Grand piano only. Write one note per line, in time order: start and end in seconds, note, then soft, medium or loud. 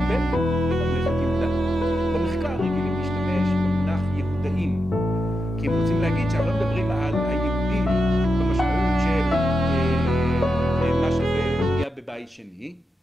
0.00 0.30 B1 medium
0.00 0.33 F#2 soft
0.00 0.36 D5 medium
0.00 0.29 F#5 medium
0.33 2.54 E2 medium
0.33 1.02 B4 medium
1.06 2.58 B2 soft
1.06 1.77 C#5 medium
1.81 2.54 B4 medium
2.59 4.88 F#2 soft
2.59 4.49 F#4 medium
3.36 4.92 F#3 soft
4.91 7.09 A1 soft
4.91 5.63 A4 medium
5.67 7.14 E2 soft
5.67 6.37 B4 medium
6.39 7.09 C#5 medium
7.13 9.28 B1 medium
7.13 7.82 D5 medium
7.86 9.33 F#2 soft
7.86 8.56 E5 medium
8.59 9.28 F#5 loud
9.31 11.56 E2 medium
9.31 10.39 E5 loud
10.05 11.60 B2 medium
10.42 10.78 C#5 loud
10.81 11.55 B4 medium
11.59 11.84 F#2 medium
11.59 11.84 A4 medium